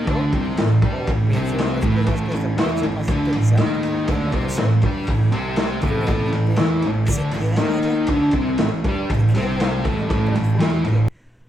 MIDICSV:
0, 0, Header, 1, 4, 480
1, 0, Start_track
1, 0, Tempo, 500417
1, 81, Time_signature, 4, 2, 24, 8
1, 10632, End_track
2, 0, Start_track
2, 0, Title_t, "Distorted electric guitar"
2, 0, Program_c, 0, 30
2, 79, Note_on_c, 0, 50, 88
2, 93, Note_on_c, 0, 62, 87
2, 313, Note_off_c, 0, 50, 0
2, 320, Note_off_c, 0, 62, 0
2, 328, Note_on_c, 0, 48, 91
2, 339, Note_on_c, 0, 60, 98
2, 558, Note_off_c, 0, 48, 0
2, 563, Note_off_c, 0, 60, 0
2, 569, Note_on_c, 0, 45, 73
2, 758, Note_off_c, 0, 45, 0
2, 805, Note_on_c, 0, 55, 88
2, 815, Note_on_c, 0, 67, 99
2, 1037, Note_off_c, 0, 55, 0
2, 1042, Note_off_c, 0, 67, 0
2, 1063, Note_on_c, 0, 45, 73
2, 1245, Note_off_c, 0, 45, 0
2, 1290, Note_on_c, 0, 48, 87
2, 1305, Note_on_c, 0, 60, 89
2, 1755, Note_off_c, 0, 48, 0
2, 1759, Note_on_c, 0, 45, 88
2, 1761, Note_off_c, 0, 60, 0
2, 1765, Note_on_c, 0, 57, 107
2, 1994, Note_off_c, 0, 45, 0
2, 1997, Note_off_c, 0, 57, 0
2, 2009, Note_on_c, 0, 45, 78
2, 2022, Note_on_c, 0, 57, 94
2, 2235, Note_off_c, 0, 45, 0
2, 2246, Note_off_c, 0, 57, 0
2, 2246, Note_on_c, 0, 45, 66
2, 2437, Note_off_c, 0, 45, 0
2, 2477, Note_on_c, 0, 52, 84
2, 2487, Note_on_c, 0, 64, 106
2, 2714, Note_off_c, 0, 52, 0
2, 2719, Note_off_c, 0, 64, 0
2, 2728, Note_on_c, 0, 45, 72
2, 2918, Note_off_c, 0, 45, 0
2, 2976, Note_on_c, 0, 50, 86
2, 2982, Note_on_c, 0, 62, 108
2, 3203, Note_off_c, 0, 50, 0
2, 3206, Note_off_c, 0, 62, 0
2, 3222, Note_on_c, 0, 45, 65
2, 3406, Note_off_c, 0, 45, 0
2, 3457, Note_on_c, 0, 51, 80
2, 3464, Note_on_c, 0, 63, 90
2, 3924, Note_off_c, 0, 51, 0
2, 3928, Note_off_c, 0, 63, 0
2, 3931, Note_on_c, 0, 50, 80
2, 3943, Note_on_c, 0, 62, 90
2, 4161, Note_off_c, 0, 50, 0
2, 4167, Note_off_c, 0, 62, 0
2, 4171, Note_on_c, 0, 48, 84
2, 4180, Note_on_c, 0, 60, 105
2, 4398, Note_off_c, 0, 48, 0
2, 4402, Note_on_c, 0, 45, 77
2, 4406, Note_off_c, 0, 60, 0
2, 4596, Note_off_c, 0, 45, 0
2, 4650, Note_on_c, 0, 55, 82
2, 4663, Note_on_c, 0, 67, 108
2, 4881, Note_off_c, 0, 55, 0
2, 4887, Note_off_c, 0, 67, 0
2, 4889, Note_on_c, 0, 45, 68
2, 5080, Note_off_c, 0, 45, 0
2, 5102, Note_on_c, 0, 48, 84
2, 5115, Note_on_c, 0, 60, 92
2, 5581, Note_off_c, 0, 48, 0
2, 5585, Note_on_c, 0, 45, 96
2, 5588, Note_off_c, 0, 60, 0
2, 5591, Note_on_c, 0, 57, 96
2, 5826, Note_off_c, 0, 45, 0
2, 5832, Note_off_c, 0, 57, 0
2, 5838, Note_on_c, 0, 45, 82
2, 5849, Note_on_c, 0, 57, 87
2, 6075, Note_off_c, 0, 45, 0
2, 6081, Note_off_c, 0, 57, 0
2, 6084, Note_on_c, 0, 45, 66
2, 6277, Note_off_c, 0, 45, 0
2, 6328, Note_on_c, 0, 52, 96
2, 6343, Note_on_c, 0, 64, 94
2, 6560, Note_off_c, 0, 52, 0
2, 6567, Note_off_c, 0, 64, 0
2, 6590, Note_on_c, 0, 45, 69
2, 6770, Note_off_c, 0, 45, 0
2, 6815, Note_on_c, 0, 50, 94
2, 6821, Note_on_c, 0, 62, 99
2, 7043, Note_off_c, 0, 50, 0
2, 7046, Note_off_c, 0, 62, 0
2, 7067, Note_on_c, 0, 45, 70
2, 7248, Note_off_c, 0, 45, 0
2, 7286, Note_on_c, 0, 51, 87
2, 7300, Note_on_c, 0, 63, 99
2, 7758, Note_off_c, 0, 51, 0
2, 7763, Note_on_c, 0, 50, 79
2, 7765, Note_off_c, 0, 63, 0
2, 7773, Note_on_c, 0, 62, 96
2, 7997, Note_off_c, 0, 50, 0
2, 8002, Note_off_c, 0, 62, 0
2, 8002, Note_on_c, 0, 48, 81
2, 8006, Note_on_c, 0, 60, 99
2, 8236, Note_off_c, 0, 48, 0
2, 8238, Note_off_c, 0, 60, 0
2, 8257, Note_on_c, 0, 45, 75
2, 8443, Note_off_c, 0, 45, 0
2, 8506, Note_on_c, 0, 55, 84
2, 8524, Note_on_c, 0, 67, 106
2, 8727, Note_off_c, 0, 55, 0
2, 8737, Note_off_c, 0, 67, 0
2, 8753, Note_on_c, 0, 45, 71
2, 8930, Note_off_c, 0, 45, 0
2, 8975, Note_on_c, 0, 48, 85
2, 8992, Note_on_c, 0, 60, 96
2, 9441, Note_off_c, 0, 48, 0
2, 9449, Note_off_c, 0, 60, 0
2, 9452, Note_on_c, 0, 45, 84
2, 9460, Note_on_c, 0, 57, 96
2, 9670, Note_off_c, 0, 45, 0
2, 9680, Note_off_c, 0, 57, 0
2, 9682, Note_on_c, 0, 45, 82
2, 9692, Note_on_c, 0, 57, 84
2, 9914, Note_off_c, 0, 45, 0
2, 9919, Note_off_c, 0, 57, 0
2, 9935, Note_on_c, 0, 45, 72
2, 10119, Note_off_c, 0, 45, 0
2, 10159, Note_on_c, 0, 52, 94
2, 10168, Note_on_c, 0, 64, 104
2, 10392, Note_off_c, 0, 52, 0
2, 10396, Note_off_c, 0, 64, 0
2, 10400, Note_on_c, 0, 45, 76
2, 10591, Note_off_c, 0, 45, 0
2, 10632, End_track
3, 0, Start_track
3, 0, Title_t, "Picked electric bass"
3, 0, Program_c, 1, 34
3, 64, Note_on_c, 1, 38, 99
3, 295, Note_off_c, 1, 38, 0
3, 308, Note_on_c, 1, 36, 90
3, 519, Note_off_c, 1, 36, 0
3, 524, Note_on_c, 1, 33, 69
3, 765, Note_off_c, 1, 33, 0
3, 789, Note_on_c, 1, 43, 97
3, 1018, Note_off_c, 1, 43, 0
3, 1031, Note_on_c, 1, 33, 86
3, 1255, Note_off_c, 1, 33, 0
3, 1260, Note_on_c, 1, 36, 94
3, 1718, Note_off_c, 1, 36, 0
3, 1752, Note_on_c, 1, 33, 92
3, 1981, Note_off_c, 1, 33, 0
3, 1988, Note_on_c, 1, 33, 100
3, 2201, Note_off_c, 1, 33, 0
3, 2207, Note_on_c, 1, 33, 79
3, 2444, Note_off_c, 1, 33, 0
3, 2449, Note_on_c, 1, 40, 87
3, 2689, Note_off_c, 1, 40, 0
3, 2709, Note_on_c, 1, 33, 83
3, 2940, Note_off_c, 1, 33, 0
3, 2952, Note_on_c, 1, 38, 95
3, 3181, Note_off_c, 1, 38, 0
3, 3186, Note_on_c, 1, 33, 83
3, 3418, Note_off_c, 1, 33, 0
3, 3426, Note_on_c, 1, 39, 96
3, 3882, Note_off_c, 1, 39, 0
3, 3912, Note_on_c, 1, 38, 99
3, 4141, Note_off_c, 1, 38, 0
3, 4149, Note_on_c, 1, 36, 96
3, 4372, Note_off_c, 1, 36, 0
3, 4377, Note_on_c, 1, 33, 72
3, 4614, Note_off_c, 1, 33, 0
3, 4634, Note_on_c, 1, 43, 99
3, 4863, Note_off_c, 1, 43, 0
3, 4879, Note_on_c, 1, 33, 84
3, 5089, Note_off_c, 1, 33, 0
3, 5095, Note_on_c, 1, 36, 86
3, 5556, Note_off_c, 1, 36, 0
3, 5594, Note_on_c, 1, 33, 86
3, 5823, Note_off_c, 1, 33, 0
3, 5831, Note_on_c, 1, 33, 90
3, 6048, Note_off_c, 1, 33, 0
3, 6054, Note_on_c, 1, 33, 78
3, 6292, Note_off_c, 1, 33, 0
3, 6313, Note_on_c, 1, 40, 85
3, 6540, Note_off_c, 1, 40, 0
3, 6546, Note_on_c, 1, 33, 77
3, 6778, Note_off_c, 1, 33, 0
3, 6792, Note_on_c, 1, 38, 99
3, 7015, Note_off_c, 1, 38, 0
3, 7020, Note_on_c, 1, 33, 80
3, 7255, Note_off_c, 1, 33, 0
3, 7267, Note_on_c, 1, 39, 93
3, 7722, Note_off_c, 1, 39, 0
3, 7754, Note_on_c, 1, 38, 97
3, 7982, Note_off_c, 1, 38, 0
3, 7990, Note_on_c, 1, 36, 93
3, 8220, Note_off_c, 1, 36, 0
3, 8237, Note_on_c, 1, 33, 74
3, 8464, Note_off_c, 1, 33, 0
3, 8482, Note_on_c, 1, 43, 89
3, 8706, Note_off_c, 1, 43, 0
3, 8727, Note_on_c, 1, 33, 83
3, 8948, Note_off_c, 1, 33, 0
3, 8954, Note_on_c, 1, 36, 86
3, 9404, Note_off_c, 1, 36, 0
3, 9444, Note_on_c, 1, 33, 97
3, 9666, Note_off_c, 1, 33, 0
3, 9684, Note_on_c, 1, 33, 103
3, 9906, Note_off_c, 1, 33, 0
3, 9915, Note_on_c, 1, 33, 80
3, 10140, Note_off_c, 1, 33, 0
3, 10156, Note_on_c, 1, 40, 87
3, 10381, Note_off_c, 1, 40, 0
3, 10395, Note_on_c, 1, 33, 84
3, 10619, Note_off_c, 1, 33, 0
3, 10632, End_track
4, 0, Start_track
4, 0, Title_t, "Drums"
4, 68, Note_on_c, 9, 51, 92
4, 71, Note_on_c, 9, 36, 108
4, 164, Note_off_c, 9, 51, 0
4, 167, Note_off_c, 9, 36, 0
4, 313, Note_on_c, 9, 36, 101
4, 313, Note_on_c, 9, 51, 62
4, 409, Note_off_c, 9, 36, 0
4, 409, Note_off_c, 9, 51, 0
4, 549, Note_on_c, 9, 51, 87
4, 560, Note_on_c, 9, 38, 111
4, 645, Note_off_c, 9, 51, 0
4, 656, Note_off_c, 9, 38, 0
4, 788, Note_on_c, 9, 51, 69
4, 789, Note_on_c, 9, 36, 109
4, 884, Note_off_c, 9, 51, 0
4, 885, Note_off_c, 9, 36, 0
4, 1029, Note_on_c, 9, 51, 90
4, 1032, Note_on_c, 9, 36, 98
4, 1125, Note_off_c, 9, 51, 0
4, 1128, Note_off_c, 9, 36, 0
4, 1276, Note_on_c, 9, 51, 75
4, 1372, Note_off_c, 9, 51, 0
4, 1519, Note_on_c, 9, 51, 83
4, 1530, Note_on_c, 9, 38, 95
4, 1615, Note_off_c, 9, 51, 0
4, 1625, Note_off_c, 9, 38, 0
4, 1744, Note_on_c, 9, 51, 65
4, 1751, Note_on_c, 9, 36, 100
4, 1840, Note_off_c, 9, 51, 0
4, 1847, Note_off_c, 9, 36, 0
4, 1980, Note_on_c, 9, 51, 97
4, 1991, Note_on_c, 9, 36, 109
4, 2076, Note_off_c, 9, 51, 0
4, 2087, Note_off_c, 9, 36, 0
4, 2221, Note_on_c, 9, 51, 71
4, 2316, Note_off_c, 9, 51, 0
4, 2472, Note_on_c, 9, 51, 93
4, 2483, Note_on_c, 9, 38, 107
4, 2568, Note_off_c, 9, 51, 0
4, 2579, Note_off_c, 9, 38, 0
4, 2716, Note_on_c, 9, 51, 71
4, 2812, Note_off_c, 9, 51, 0
4, 2951, Note_on_c, 9, 51, 102
4, 2956, Note_on_c, 9, 36, 115
4, 3047, Note_off_c, 9, 51, 0
4, 3052, Note_off_c, 9, 36, 0
4, 3189, Note_on_c, 9, 51, 76
4, 3285, Note_off_c, 9, 51, 0
4, 3427, Note_on_c, 9, 51, 86
4, 3437, Note_on_c, 9, 38, 96
4, 3523, Note_off_c, 9, 51, 0
4, 3533, Note_off_c, 9, 38, 0
4, 3673, Note_on_c, 9, 51, 70
4, 3769, Note_off_c, 9, 51, 0
4, 3909, Note_on_c, 9, 51, 101
4, 3917, Note_on_c, 9, 36, 113
4, 4005, Note_off_c, 9, 51, 0
4, 4013, Note_off_c, 9, 36, 0
4, 4145, Note_on_c, 9, 51, 70
4, 4157, Note_on_c, 9, 36, 98
4, 4241, Note_off_c, 9, 51, 0
4, 4253, Note_off_c, 9, 36, 0
4, 4383, Note_on_c, 9, 51, 91
4, 4394, Note_on_c, 9, 38, 109
4, 4479, Note_off_c, 9, 51, 0
4, 4489, Note_off_c, 9, 38, 0
4, 4620, Note_on_c, 9, 51, 64
4, 4635, Note_on_c, 9, 36, 99
4, 4716, Note_off_c, 9, 51, 0
4, 4731, Note_off_c, 9, 36, 0
4, 4862, Note_on_c, 9, 51, 87
4, 4872, Note_on_c, 9, 36, 94
4, 4957, Note_off_c, 9, 51, 0
4, 4968, Note_off_c, 9, 36, 0
4, 5103, Note_on_c, 9, 51, 75
4, 5199, Note_off_c, 9, 51, 0
4, 5334, Note_on_c, 9, 51, 80
4, 5344, Note_on_c, 9, 38, 106
4, 5430, Note_off_c, 9, 51, 0
4, 5440, Note_off_c, 9, 38, 0
4, 5580, Note_on_c, 9, 51, 63
4, 5593, Note_on_c, 9, 36, 101
4, 5676, Note_off_c, 9, 51, 0
4, 5689, Note_off_c, 9, 36, 0
4, 5818, Note_on_c, 9, 51, 92
4, 5834, Note_on_c, 9, 36, 105
4, 5914, Note_off_c, 9, 51, 0
4, 5929, Note_off_c, 9, 36, 0
4, 6066, Note_on_c, 9, 51, 59
4, 6162, Note_off_c, 9, 51, 0
4, 6295, Note_on_c, 9, 51, 89
4, 6306, Note_on_c, 9, 38, 116
4, 6391, Note_off_c, 9, 51, 0
4, 6402, Note_off_c, 9, 38, 0
4, 6545, Note_on_c, 9, 51, 67
4, 6641, Note_off_c, 9, 51, 0
4, 6775, Note_on_c, 9, 51, 96
4, 6793, Note_on_c, 9, 36, 110
4, 6871, Note_off_c, 9, 51, 0
4, 6889, Note_off_c, 9, 36, 0
4, 7014, Note_on_c, 9, 51, 75
4, 7110, Note_off_c, 9, 51, 0
4, 7253, Note_on_c, 9, 51, 84
4, 7264, Note_on_c, 9, 38, 98
4, 7349, Note_off_c, 9, 51, 0
4, 7360, Note_off_c, 9, 38, 0
4, 7508, Note_on_c, 9, 51, 74
4, 7604, Note_off_c, 9, 51, 0
4, 7737, Note_on_c, 9, 51, 99
4, 7754, Note_on_c, 9, 36, 110
4, 7833, Note_off_c, 9, 51, 0
4, 7850, Note_off_c, 9, 36, 0
4, 7973, Note_on_c, 9, 51, 70
4, 7993, Note_on_c, 9, 36, 94
4, 8069, Note_off_c, 9, 51, 0
4, 8089, Note_off_c, 9, 36, 0
4, 8227, Note_on_c, 9, 51, 99
4, 8238, Note_on_c, 9, 38, 112
4, 8323, Note_off_c, 9, 51, 0
4, 8334, Note_off_c, 9, 38, 0
4, 8483, Note_on_c, 9, 36, 112
4, 8485, Note_on_c, 9, 51, 69
4, 8579, Note_off_c, 9, 36, 0
4, 8581, Note_off_c, 9, 51, 0
4, 8726, Note_on_c, 9, 36, 99
4, 8727, Note_on_c, 9, 51, 99
4, 8822, Note_off_c, 9, 36, 0
4, 8823, Note_off_c, 9, 51, 0
4, 8963, Note_on_c, 9, 51, 74
4, 9059, Note_off_c, 9, 51, 0
4, 9207, Note_on_c, 9, 51, 85
4, 9218, Note_on_c, 9, 38, 99
4, 9303, Note_off_c, 9, 51, 0
4, 9314, Note_off_c, 9, 38, 0
4, 9448, Note_on_c, 9, 36, 96
4, 9449, Note_on_c, 9, 51, 62
4, 9544, Note_off_c, 9, 36, 0
4, 9545, Note_off_c, 9, 51, 0
4, 9690, Note_on_c, 9, 36, 116
4, 9697, Note_on_c, 9, 51, 88
4, 9786, Note_off_c, 9, 36, 0
4, 9793, Note_off_c, 9, 51, 0
4, 9932, Note_on_c, 9, 51, 69
4, 10028, Note_off_c, 9, 51, 0
4, 10169, Note_on_c, 9, 51, 89
4, 10180, Note_on_c, 9, 38, 113
4, 10265, Note_off_c, 9, 51, 0
4, 10276, Note_off_c, 9, 38, 0
4, 10403, Note_on_c, 9, 51, 66
4, 10499, Note_off_c, 9, 51, 0
4, 10632, End_track
0, 0, End_of_file